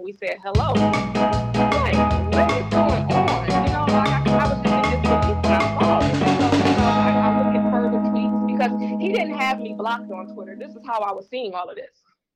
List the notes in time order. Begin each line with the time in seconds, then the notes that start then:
0.55 G#1, kick, closed hi-hat
0.75 G#3 B3 D#4 G#4, closed hi-hat
0.93 B1, cross-stick, closed hi-hat
1.15 G#3 B3 D#4 G#4, closed hi-hat
1.33 A#1, kick, closed hi-hat
1.54 G#3 B3 D#4 G#4, closed hi-hat
1.72 D#1, cross-stick, closed hi-hat
1.93 G#3 B3 D#4 G#4, closed hi-hat
2.11 E1, kick, closed hi-hat
2.32 G#3 B3 E4 G#4, closed hi-hat
2.49 G#1, muted clean electric guitar stroke, cross-stick, closed hi-hat
2.71 G#3 B3 E4 G#4, closed hi-hat
2.89 F#1, kick, closed hi-hat
3.10 F#3 A#3 C#4 F#4, closed hi-hat
3.27 A#1, cross-stick, closed hi-hat
3.48 F#3 A#3 C#4 F#4, closed hi-hat
3.67 G#1, kick, closed hi-hat
3.87 G#3 B3 D#4 G#4, closed hi-hat
4.05 C#2, cross-stick, closed hi-hat
4.26 G#3 B3 D#4 G#4, closed hi-hat
4.45 B1, kick, closed hi-hat
4.65 G#3 B3 D#4 G#4, cross-stick, closed hi-hat
4.83 D#2, cross-stick, closed hi-hat
5.04 G#3 B3 D#4 G#4, closed hi-hat
5.22 E1, kick, closed hi-hat
5.44 G#3 B3 E4 G#4, closed hi-hat
5.60 G#1, muted clean electric guitar stroke, cross-stick, closed hi-hat
5.80 G#3 B3 E4 G#4, closed hi-hat
6.00 F#1, kick, snare
6.13 snare
6.21 F#3 A#3 C#4 F#4
6.26 snare
6.39 G1, snare
6.52 snare
6.59 F#3 A#3 C#4 F#4
6.65 snare
6.76 G#1 G#3 B3 D#4, kick, crash
6.81 G#4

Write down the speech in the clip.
We said hello. I'm like, what is going on? You know, like I, I was just in disbelief when I saw it. And so, you know, I, I look at further tweets because he didn't have me blocked on Twitter. This is how I was seeing all of this.